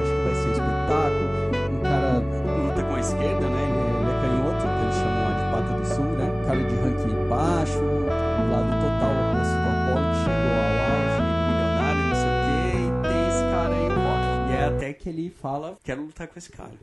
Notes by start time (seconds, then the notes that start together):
Already playing: C#2 F#3 C#4 A4 C#5 F#5 C#6
0.25 F#3
0.56 C#4 F#4
0.87 F#1 C#3 A4 E5
1.20 F#3
1.51 C#4 B4
1.81 C#2 F#3 F#4
2.12 C#4
2.44 F#3 D4
2.70 F#4
2.75 F#1 F#3 E4 D5 F#5 D6
3.07 F#3 D4
3.39 F#3 D4
3.69 A1 F#3
4.00 F#3 E4
4.32 F#3
4.64 F#1 F#3 F#4
4.95 F#3
5.27 F#3
5.58 A1 F#3
5.90 F#3 D5
6.21 F#3 F#5
6.52 F#1 F#3 A4 D5 F#5 D6
6.83 D4
7.14 F#4
7.45 D4
7.76 A4
8.07 E1 E4 D5
8.38 A1 A3
8.70 A3 E4
9.02 A1 A3
9.32 E2 A3 F#4
9.64 A3
9.94 A3 E4
10.26 A1 E3 C#4
10.56 A3
10.87 A1 A3
11.18 E2 A3 E4
11.49 A3
11.80 A3 G4
12.11 B1 B3 F#4
12.42 B3
12.73 B1 B3
13.04 F#1 B3 E4
13.34 B3
13.65 B3 D4
13.89 G4
13.96 B1 F#3 F#4
14.26 B3
14.58 B1 B3